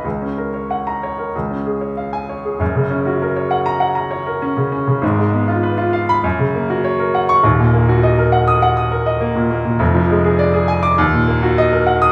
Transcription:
\new Staff \with { instrumentName = "Grand piano" } { \time 4/4 \key fis \major \tempo 4 = 100 << { r4 r16 ais''8 r4. gis''8 r16 | r4. r16 ais''8 r4. r16 | r4. r16 ces'''16 r4. r16 cis'''16 | r4. r16 dis'''8 r4. r16 |
r4. r16 d'''16 r4. r16 dis'''16 | } \\ { cis,16 cis'16 ais'16 cis''16 fis''8 cis''16 ais'16 cis,16 cis'16 gis'16 cis''16 eis''8 cis''16 gis'16 | <fis,, fis,>16 cis16 cis'16 fis'16 ais'16 cis''16 fis''8 fis''16 ais''16 cis''16 ais'16 cis'16 cis16 cis'16 cis16 | <aes,, aes,>16 aes16 ces'16 f'16 ces''16 f'16 f''8 fis,16 cis16 ais16 fis'16 cis''16 ais'16 fis''8 | <dis,, dis,>16 ais,16 ais16 fis'16 dis''16 ais'16 fis''8 fis''16 dis'''16 ais'16 dis''16 ais16 ais,16 ais16 ais,16 |
<f,, f,>16 f16 aes16 aes'16 d''16 aes'16 aes''8 dis,16 ais,16 ais16 fis'16 dis''16 ais'16 fis''8 | } >> }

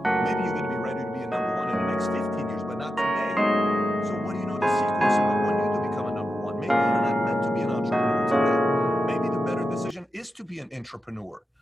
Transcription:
\new Staff \with { instrumentName = "Church bells" } { \time 4/4 \key ges \lydian \tempo 4 = 73 << { <bes' ges''>4. <ges' ees''>8 <ges' des''>4 r8 <des'' bes''>8 | <ees'' c'''>4. <c'' aes''>8 <c'' aes''>2 | <bes' f''>4. <ges' ees''>8 <f' des''>4 r4 | } \\ { <ges ges'>2 <ges bes'>2 | <aes ees' ges'>2 <aes ees' ges'>2 | <bes des' f'>2 <bes des'>2 | } >> }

